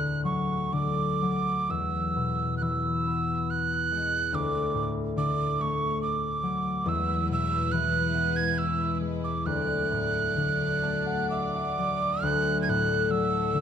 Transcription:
0.00 1.75 D2 soft
0.00 0.72 D3 soft
0.00 0.24 F#6 medium
0.24 0.79 F#3 soft
0.24 0.74 C#6 medium
0.73 1.75 D3 soft
0.73 1.72 D6 medium
1.22 1.75 F#3 soft
1.70 4.38 E2 soft
1.70 2.55 E6 medium
2.16 4.38 B2 soft
2.57 4.38 E3 soft
2.57 2.64 F#6 soft
2.63 3.52 E6 medium
3.07 6.17 B3 soft
3.50 4.36 F#6 medium
3.92 4.38 G#3 soft
4.33 6.91 D2 soft
4.33 4.92 D6 medium
4.74 5.22 A2 soft
5.17 6.91 D3 soft
5.17 5.63 D6 medium
5.59 8.92 A3 soft
5.59 6.02 C#6 medium
6.02 6.90 D6 medium
6.43 6.91 F#3 soft
6.84 9.51 E2 medium
6.84 9.43 G#3 medium
6.84 9.43 E4 medium
6.84 9.43 B4 medium
6.89 7.31 E6 medium
7.29 9.51 B2 soft
7.29 7.73 E6 medium
7.72 9.51 E3 soft
7.72 8.38 F#6 medium
8.14 11.25 B3 soft
8.36 8.60 G#6 medium
8.58 8.98 E6 medium
9.01 9.51 G#3 soft
9.24 9.48 D6 medium
9.45 12.22 D2 soft
9.45 12.19 F#3 medium
9.45 12.20 D4 soft
9.45 12.20 D5 medium
9.45 11.29 F#6 medium
9.91 10.41 A2 soft
10.36 12.28 D3 soft
10.83 13.61 A3 soft
10.83 12.28 A5 soft
11.06 11.54 F#5 soft
11.30 13.03 E5 soft
11.30 12.25 D6 medium
11.55 13.16 F#5 soft
11.78 12.28 F#3 soft
11.78 13.61 D5 soft
12.22 13.61 D2 medium
12.22 13.61 F#3 medium
12.22 13.61 D4 medium
12.22 13.61 A4 medium
12.22 12.61 F#6 medium
12.62 12.71 G#6 medium
12.68 13.59 A2 soft
12.68 13.05 F#6 medium
13.05 13.12 F#6 medium
13.11 13.59 F#3 soft
13.11 13.61 E6 medium
13.54 13.61 D3 soft

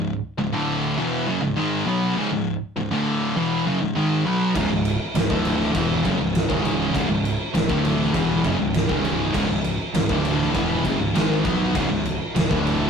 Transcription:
0.00 0.17 C#2 medium
0.00 0.17 G#2 medium
0.38 0.53 C#2 medium
0.38 0.53 G#2 medium
0.53 0.97 D2 medium
0.53 0.97 A2 medium
0.53 0.97 D3 loud
0.98 1.26 E2 loud
0.98 1.27 B2 loud
0.98 1.27 E3 loud
1.27 1.41 F#2 medium
1.27 1.42 C#3 loud
1.42 1.56 C#2 medium
1.42 1.56 G#2 medium
1.57 1.85 G#2 loud
1.57 1.86 D#3 loud
1.57 1.86 G#3 loud
1.86 2.15 B2 medium
1.86 2.16 F#3 medium
1.86 2.16 B3 medium
2.17 2.30 C#2 loud
2.17 2.31 G#2 loud
2.32 2.55 C#2 medium
2.32 2.56 G#2 medium
2.77 2.90 C#2 medium
2.77 2.91 G#2 medium
2.91 3.35 D2 loud
2.91 3.35 A2 loud
2.91 3.35 D3 medium
3.37 3.65 E2 medium
3.37 3.65 B2 loud
3.37 3.66 E3 loud
3.67 3.80 F#2 loud
3.67 3.81 C#3 loud
3.83 3.96 C#2 medium
3.83 3.95 G#2 medium
3.96 4.25 G#2 medium
3.96 4.25 D#3 medium
3.96 4.25 G#3 loud
4.26 4.55 B2 medium
4.26 4.55 F#3 medium
4.26 4.55 B3 medium
4.55 4.69 C#1 medium
4.55 4.69 C#2 loud
4.55 4.70 G#2 loud
4.55 kick loud
4.55 crash medium
4.70 4.98 C#1 medium
4.70 4.94 C#2 medium
4.70 4.94 G#2 medium
4.85 crash medium
5.14 5.28 C#1 medium
5.14 5.29 C#2 medium
5.14 5.29 G#2 medium
5.14 snare loud
5.14 crash medium
5.29 5.72 D1 loud
5.29 5.74 D2 medium
5.29 5.74 A2 medium
5.29 5.74 D3 medium
5.29 kick loud
5.45 snare soft
5.45 crash medium
5.61 snare soft
5.74 6.02 E1 loud
5.74 6.03 E2 loud
5.74 6.03 B2 loud
5.74 6.04 E3 loud
5.74 kick loud
5.74 crash medium
6.03 6.19 F#1 loud
6.03 6.18 F#2 loud
6.03 6.18 C#3 loud
6.03 kick loud
6.03 crash medium
6.19 6.47 C#1 medium
6.19 6.43 C#2 medium
6.19 6.43 G#2 medium
6.35 snare loud
6.35 crash medium
6.48 6.91 C#1 loud
6.48 6.92 C#2 medium
6.48 6.93 G#2 loud
6.48 6.93 C#3 loud
6.48 kick loud
6.65 crash medium
6.94 7.08 C#1 medium
6.94 7.08 C#2 loud
6.94 7.08 G#2 loud
6.94 kick loud
6.94 crash medium
7.09 7.37 C#1 medium
7.09 7.33 C#2 medium
7.09 7.34 G#2 medium
7.25 crash medium
7.54 7.68 C#1 medium
7.54 7.68 C#2 medium
7.54 7.69 G#2 medium
7.54 snare loud
7.54 crash medium
7.69 8.11 D1 loud
7.69 8.13 D2 medium
7.69 8.14 A2 loud
7.69 8.14 D3 loud
7.69 kick loud
7.85 crash medium
8.02 snare soft
8.14 8.42 E1 loud
8.14 8.44 E2 loud
8.14 8.44 B2 loud
8.14 8.44 E3 loud
8.14 kick loud
8.14 crash medium
8.44 8.58 F#1 loud
8.44 8.59 F#2 loud
8.44 8.59 C#3 loud
8.44 kick loud
8.44 crash medium
8.59 8.87 C#1 medium
8.59 8.83 C#2 medium
8.59 8.84 G#2 medium
8.74 snare loud
8.74 crash medium
8.89 9.31 C#1 loud
8.89 9.33 C#2 loud
8.89 9.33 G#2 loud
8.89 9.34 C#3 loud
8.89 kick loud
9.05 crash medium
9.34 9.48 C#1 medium
9.34 9.49 C#2 loud
9.34 9.49 G#2 loud
9.34 kick loud
9.34 crash loud
9.49 9.77 C#1 medium
9.49 9.74 C#2 medium
9.49 9.74 G#2 medium
9.64 crash medium
9.94 10.08 C#1 loud
9.94 10.09 C#2 medium
9.94 10.10 G#2 medium
9.94 snare loud
9.94 crash medium
10.09 10.51 D1 medium
10.09 10.53 D2 medium
10.09 10.54 A2 medium
10.09 10.54 D3 medium
10.09 kick loud
10.25 crash medium
10.41 snare soft
10.54 10.83 E1 loud
10.54 10.83 E2 loud
10.54 10.84 B2 loud
10.54 10.84 E3 loud
10.54 kick loud
10.54 crash medium
10.84 10.98 F#1 loud
10.84 10.99 F#2 loud
10.84 10.99 C#3 loud
10.84 kick loud
10.84 crash medium
10.99 11.14 C#1 medium
10.99 11.15 C#2 medium
10.99 11.14 G#2 medium
11.15 11.43 G#1 medium
11.15 11.44 G#2 loud
11.15 11.45 D#3 loud
11.15 11.45 G#3 loud
11.15 snare loud
11.15 crash medium
11.44 11.73 B1 loud
11.44 11.74 B2 medium
11.44 11.75 F#3 medium
11.44 11.75 B3 loud
11.44 kick loud
11.44 crash medium
11.75 11.89 C#1 loud
11.75 11.90 C#2 loud
11.75 11.90 G#2 loud
11.75 kick loud
11.75 crash medium
11.91 12.18 C#1 medium
11.91 12.15 C#2 medium
11.91 12.15 G#2 medium
12.05 crash medium
12.35 12.49 C#1 loud
12.35 12.50 C#2 medium
12.35 12.51 G#2 medium
12.35 snare loud
12.35 crash medium
12.51 12.90 D1 medium
12.51 12.90 D2 medium
12.51 12.90 A2 loud
12.51 12.90 D3 loud
12.51 kick loud
12.67 snare soft
12.67 crash medium

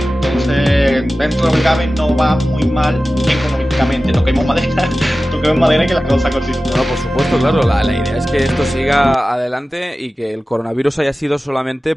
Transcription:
0.00 0.65 C2 medium
0.00 4.10 A#3 medium
0.00 0.63 F4 medium
0.00 9.15 C5 loud
0.00 9.15 C5 medium
0.00 closed hi-hat medium
0.23 snare medium
0.23 closed hi-hat medium
0.34 high conga medium
0.45 closed hi-hat medium
0.56 low conga medium
0.66 1.33 A#1 loud
0.66 4.11 D#4 medium
0.66 kick loud
0.66 closed hi-hat medium
0.88 closed hi-hat medium
0.88 high conga medium
1.10 closed hi-hat medium
1.31 3.04 C2 medium
1.31 open hi-hat medium
1.43 closed hi-hat soft
1.43 high conga medium
1.46 closed hi-hat medium
1.50 snare loud
1.50 closed hi-hat medium
1.53 closed hi-hat medium
1.75 closed hi-hat medium
1.97 closed hi-hat medium
2.09 high conga loud
2.19 closed hi-hat medium
2.30 low conga medium
2.40 closed hi-hat medium
2.62 kick medium
2.62 closed hi-hat medium
2.62 high conga medium
2.84 closed hi-hat medium
3.05 3.92 C2 medium
3.05 open hi-hat medium
3.17 closed hi-hat medium
3.17 high conga medium
3.20 closed hi-hat medium
3.24 snare loud
3.24 closed hi-hat medium
3.27 closed hi-hat medium
3.49 closed hi-hat medium
3.71 snare medium
3.71 closed hi-hat medium
3.82 high conga loud
3.92 4.03 F1 medium
3.92 closed hi-hat medium
4.04 4.13 D#2 medium
4.04 low conga medium
4.14 4.78 F1 loud
4.14 9.15 F4 medium
4.14 9.15 F5 medium
4.14 kick loud
4.14 closed hi-hat medium
4.35 closed hi-hat soft
4.35 high conga loud
4.58 closed hi-hat medium
4.79 6.52 F1 medium
4.79 open hi-hat medium
4.91 closed hi-hat soft
4.91 high conga medium
4.94 closed hi-hat medium
4.98 snare loud
4.98 closed hi-hat medium
5.01 closed hi-hat medium
5.23 closed hi-hat medium
5.45 closed hi-hat medium
5.56 high conga medium
5.66 closed hi-hat medium
5.78 low conga medium
5.88 closed hi-hat medium
6.10 kick medium
6.10 closed hi-hat soft
6.10 high conga medium
6.32 closed hi-hat medium
6.53 7.61 F1 medium
6.53 open hi-hat medium
6.65 closed hi-hat soft
6.65 high conga medium
6.68 closed hi-hat medium
6.72 snare loud
6.72 closed hi-hat medium
6.75 closed hi-hat medium
6.97 closed hi-hat soft
7.19 snare medium
7.19 closed hi-hat medium
7.31 high conga medium
7.40 closed hi-hat soft
7.51 low conga medium
7.62 8.26 F1 loud
7.62 kick loud
7.62 closed hi-hat medium
7.84 closed hi-hat medium
7.84 high conga medium
8.05 closed hi-hat medium
8.27 9.15 F1 medium
8.27 open hi-hat medium
8.39 closed hi-hat soft
8.39 high conga medium
8.42 closed hi-hat medium
8.46 snare loud
8.46 closed hi-hat medium
8.49 closed hi-hat medium
8.71 closed hi-hat medium
8.92 closed hi-hat medium
9.04 high conga medium

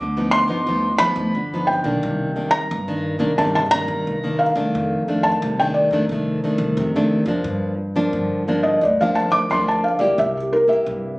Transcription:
0.00 0.42 D2 loud
0.00 0.64 D3 medium
0.00 0.33 D6 loud
0.17 0.45 F3 medium
0.17 0.45 B3 medium
0.17 0.46 D#4 medium
0.31 0.96 C6 loud
0.48 0.63 G1 medium
0.48 0.61 F3 medium
0.48 0.61 B3 medium
0.48 0.62 D#4 medium
0.67 1.10 D2 medium
0.67 1.32 G2 medium
0.67 0.88 F3 medium
0.67 0.88 B3 medium
0.67 0.88 D#4 medium
0.98 1.33 F3 medium
0.98 1.33 B3 medium
0.98 1.33 D#4 medium
0.98 1.70 B5 loud
1.16 1.31 D2 loud
1.35 1.78 G1 medium
1.35 2.00 D3 medium
1.54 1.81 F3 medium
1.54 1.82 B3 medium
1.54 1.82 D#4 medium
1.67 2.55 G5 medium
1.84 1.99 B1 medium
1.84 2.31 D#3 medium
1.84 2.31 A#3 medium
1.84 2.31 D4 medium
2.03 2.61 C2 loud
2.03 2.68 C3 medium
2.36 2.68 D#3 medium
2.36 2.68 A#3 medium
2.36 2.69 D4 medium
2.51 3.40 A#5 loud
2.71 3.35 G2 medium
2.71 3.14 G2 loud
2.88 3.17 D#3 medium
2.88 3.16 A#3 medium
2.88 3.17 D4 medium
3.19 3.35 C2 medium
3.19 3.32 D#3 medium
3.19 3.32 A#3 medium
3.19 3.33 D4 medium
3.38 3.82 G2 loud
3.38 4.03 C3 medium
3.38 3.59 D#3 medium
3.38 3.59 A#3 medium
3.38 3.59 D4 medium
3.38 3.43 A5 medium
3.55 3.60 A5 medium
3.71 4.18 D#3 medium
3.71 4.18 A#3 medium
3.71 4.18 D4 medium
3.71 4.42 A#5 loud
3.88 4.03 G2 loud
4.07 4.50 C2 medium
4.07 4.71 G2 medium
4.24 4.52 D#3 medium
4.24 4.52 A#3 medium
4.24 4.53 D4 medium
4.39 5.27 F5 medium
4.55 4.71 C2 medium
4.55 5.02 D#3 medium
4.55 5.02 A3 medium
4.55 5.03 D4 medium
4.75 5.39 F2 medium
4.75 5.32 F2 medium
5.08 5.54 D#3 medium
5.08 5.54 A3 medium
5.08 5.54 D4 medium
5.23 5.56 A5 medium
5.42 5.86 C2 loud
5.42 6.08 C3 medium
5.60 5.89 D#3 medium
5.60 5.89 A3 medium
5.60 5.89 D4 medium
5.60 5.65 G5 medium
5.74 6.73 D5 medium
5.91 6.06 F2 medium
5.91 6.04 D#3 medium
5.91 6.05 A3 medium
5.91 6.05 D4 medium
6.09 6.53 C2 medium
6.09 6.75 F2 medium
6.09 6.40 D#3 medium
6.09 6.40 A3 medium
6.09 6.40 D4 medium
6.44 6.90 D#3 medium
6.44 6.90 A3 medium
6.44 6.90 D4 medium
6.58 6.74 C2 loud
6.77 7.21 F2 medium
6.77 7.44 C3 medium
6.96 7.24 D#3 medium
6.96 7.24 A3 medium
6.96 7.24 D4 medium
7.26 7.42 F2 medium
7.26 7.74 F3 soft
7.26 7.74 A#3 medium
7.26 7.74 D4 medium
7.44 8.03 G2 loud
7.44 8.11 G2 medium
7.96 8.42 F3 medium
7.96 8.42 A#3 medium
7.96 8.42 D4 medium
8.13 8.71 G2 medium
8.13 8.79 D3 soft
8.48 8.80 F3 medium
8.48 8.80 A#3 medium
8.48 8.80 D4 medium
8.63 8.81 D#5 medium
8.81 9.25 D2 medium
8.81 9.48 G2 medium
8.81 8.99 D5 medium
9.01 9.46 F3 medium
9.01 9.46 A#3 medium
9.01 9.46 D4 medium
9.01 9.17 F5 medium
9.15 9.32 A5 medium
9.30 9.46 D2 medium
9.30 9.49 D6 medium
9.50 9.79 D2 medium
9.50 10.16 D3 soft
9.50 9.96 F3 soft
9.50 9.97 A#3 medium
9.50 9.97 D4 medium
9.50 9.67 C6 medium
9.68 9.84 A5 medium
9.84 10.01 F5 medium
9.99 10.14 C#2 medium
9.99 10.63 A#3 medium
9.99 10.64 E4 medium
9.99 10.64 G4 medium
9.99 10.17 D5 medium
10.18 10.76 C2 medium
10.18 10.84 C3 medium
10.18 10.35 E5 medium
10.37 10.53 G4 soft
10.53 10.69 A#4 medium
10.68 11.14 A#3 medium
10.68 11.14 E4 medium
10.68 11.15 G4 medium
10.68 11.19 E5 medium
10.86 11.19 C2 medium
10.86 11.19 G2 medium

